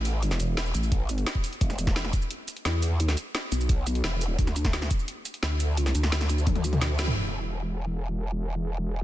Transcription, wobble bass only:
0.00 0.38 A1 loud
0.40 0.73 E1 loud
0.74 1.25 A1 loud
1.61 2.12 E1 loud
2.65 3.16 E2 loud
3.52 4.03 B1 loud
4.04 4.37 E1 loud
4.39 4.89 D2 loud
5.43 5.93 D2 medium
5.95 7.15 D2 loud
7.16 9.04 E1 medium

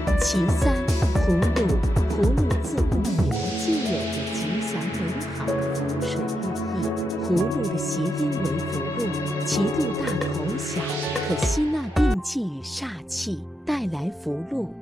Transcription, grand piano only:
0.07 0.58 D5 loud
0.62 1.17 C#5 loud
1.15 2.74 D5 medium
3.31 3.87 F#5 loud
3.85 5.52 E5 medium
5.48 6.04 C#5 loud
6.02 7.33 B4 medium
11.96 12.14 F#4 loud

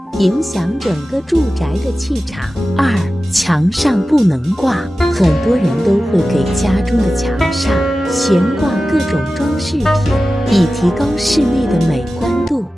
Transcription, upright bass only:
0.13 1.31 D#2 medium
1.35 2.25 C#2 medium
2.28 2.41 G#2 medium
2.42 2.55 C#3 medium
2.56 3.33 F#2 medium
3.36 3.74 F2 medium
3.76 4.79 E2 medium
4.84 muted upright bass stroke soft
4.98 6.15 D#2 medium
6.19 7.35 B1 medium
7.39 8.56 E2 medium
8.59 9.76 D#2 medium
9.80 10.96 G#1 medium
11.00 12.03 A#1 medium
12.06 12.20 A#2 medium
12.21 12.48 D#2 medium

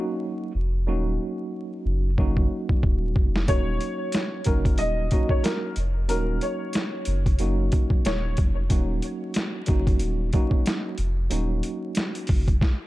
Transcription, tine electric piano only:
0.00 0.50 F#3 medium
0.00 0.51 A#3 medium
0.00 0.51 C#4 medium
0.00 0.51 D#4 medium
0.00 0.52 F#4 loud
0.87 2.09 F#3 medium
0.87 2.09 A#3 medium
0.87 2.09 C#4 medium
0.87 2.09 D#4 medium
0.87 2.10 F#4 loud
2.18 3.39 F#3 medium
2.18 3.40 A#3 medium
2.18 3.40 C#4 medium
2.18 3.40 D#4 medium
2.18 3.40 F#4 loud
3.48 4.39 F#3 medium
3.48 4.39 A#3 medium
3.48 4.40 C#4 medium
3.48 4.40 D#4 medium
3.48 4.40 F#4 loud
4.45 5.06 F#3 medium
4.45 5.07 A#3 medium
4.45 5.07 C#4 medium
4.45 5.07 D#4 medium
4.45 5.07 F#4 loud
5.12 5.72 F#3 medium
5.12 5.72 A#3 medium
5.12 5.73 C#4 medium
5.12 5.73 D#4 loud
5.12 5.73 F#4 loud
6.08 7.30 F#3 medium
6.08 7.31 A#3 medium
6.08 7.31 C#4 medium
6.08 7.31 D#4 medium
6.08 7.31 F#4 loud
7.40 8.61 F#3 medium
7.40 8.61 A#3 medium
7.40 8.62 C#4 medium
7.40 8.62 D#4 medium
7.40 8.62 F#4 loud
8.69 9.61 F#3 medium
8.69 9.61 A#3 medium
8.69 9.61 C#4 medium
8.69 9.62 D#4 medium
8.69 9.62 F#4 loud
9.67 10.28 F#3 medium
9.67 10.28 A#3 medium
9.67 10.29 C#4 medium
9.67 10.29 D#4 medium
9.67 10.29 F#4 medium
10.33 10.94 F#3 loud
10.33 10.94 A#3 medium
10.33 10.95 C#4 medium
10.33 10.95 D#4 medium
10.33 10.95 F#4 loud
11.30 12.52 F#3 medium
11.30 12.52 A#3 medium
11.30 12.53 C#4 medium
11.30 12.53 D#4 medium
11.30 12.53 F#4 loud

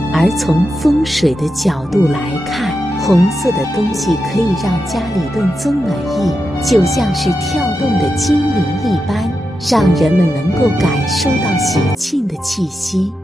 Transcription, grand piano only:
0.00 1.80 D2 medium
0.00 1.80 D3 medium
0.00 1.79 F#3 soft
0.00 1.80 A3 soft
0.00 1.81 D4 soft
0.00 1.81 A4 medium
1.88 3.78 D2 medium
1.88 3.78 D3 medium
1.88 3.77 G3 soft
1.88 3.77 A3 soft
1.88 3.78 D4 soft
1.88 3.79 A4 medium
3.88 5.74 C#2 medium
3.88 5.74 C#3 medium
3.88 5.73 G3 medium
3.88 5.74 C#4 soft
3.88 5.74 E4 soft
3.88 5.75 A4 medium
5.81 7.69 D2 medium
5.81 7.69 D3 medium
5.81 7.67 F#3 medium
5.81 7.68 C4 soft
5.81 7.69 D4 soft
5.85 7.70 A4 medium
7.77 9.69 G1 medium
7.77 9.69 G2 medium
7.77 9.68 G3 medium
7.77 9.69 A#3 soft
7.77 9.70 D4 soft
7.81 9.70 A4 medium
9.77 9.99 D2 medium
9.77 9.99 D3 medium
9.77 9.99 G3 medium
9.77 9.99 A3 medium
9.77 9.99 D4 medium
9.77 9.99 A4 medium
10.53 10.74 A1 medium
10.53 10.74 A2 medium
10.53 10.74 G3 soft
10.53 10.74 A3 soft
10.53 10.74 D4 soft
10.53 10.74 A4 medium
10.77 10.98 D2 medium
10.77 10.98 D3 medium
10.77 10.98 G3 soft
10.77 10.98 A3 soft
10.77 10.98 D4 soft
10.77 10.98 A4 medium
11.25 11.47 A1 medium
11.25 11.47 A2 medium
11.25 11.47 G3 soft
11.25 11.47 A3 soft
11.25 11.47 D4 soft
11.25 11.47 A4 medium
11.57 11.63 E2 medium
11.63 11.69 F2 medium
11.69 11.75 F#2 medium
11.75 11.95 G1 medium
11.75 11.95 G2 medium
11.75 11.95 G3 medium
11.75 11.95 A#3 medium
11.75 11.95 D4 medium
11.75 11.95 A4 medium

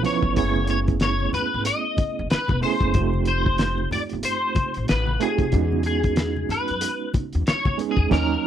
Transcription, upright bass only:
0.23 0.38 G1 medium
0.38 1.30 F#1 loud
1.35 muted upright bass stroke soft
1.54 1.65 G#1 medium
1.99 muted upright bass stroke soft
2.19 2.29 F#1 medium
2.33 muted upright bass stroke soft
2.50 2.61 E1 loud
2.82 2.96 F#1 loud
2.96 3.88 F1 loud
3.94 muted upright bass stroke soft
4.13 4.23 G1 medium
4.57 muted upright bass stroke medium
4.77 4.87 A1 medium
4.90 5.16 A1 loud
5.40 5.51 F1 medium
5.54 6.46 E2 loud
6.52 muted upright bass stroke soft
6.70 6.81 F#2 medium
7.15 muted upright bass stroke medium
7.35 7.45 E2 medium
7.48 muted upright bass stroke medium
7.66 7.77 D#2 loud
7.98 8.09 E2 medium
8.12 8.34 D#2 loud

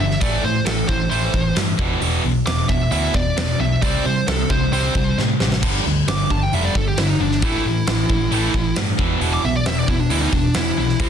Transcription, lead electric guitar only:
0.00 0.21 E5 medium
0.21 0.43 D5 medium
0.45 0.65 C5 medium
0.66 0.88 A4 loud
0.88 1.09 C5 medium
1.10 1.55 C5 loud
2.46 2.69 D6 loud
2.68 2.90 E5 medium
2.92 3.14 E5 medium
3.15 3.37 D5 loud
3.38 3.60 D5 medium
3.61 3.82 E5 medium
3.82 4.04 D5 loud
4.06 4.27 C5 medium
4.28 4.50 A4 medium
4.51 4.72 C5 medium
4.73 5.16 C5 loud
6.08 6.30 D6 loud
6.31 6.43 A5 medium
6.43 6.54 G5 medium
6.54 6.64 E5 medium
6.65 6.75 D5 medium
6.77 6.87 A4 loud
6.88 6.98 G4 medium
6.98 7.10 E4 medium
7.10 7.21 D#4 medium
7.21 7.42 D4 medium
7.44 8.74 E4 loud
9.33 9.44 D6 loud
9.45 9.55 E5 medium
9.56 9.67 D5 loud
9.67 9.79 E5 medium
9.79 9.89 D5 medium
9.89 10.00 E4 medium
10.00 10.10 D4 medium
10.11 10.22 E4 loud
10.22 10.33 D#4 loud
10.33 10.55 D4 loud
10.56 11.09 E4 loud

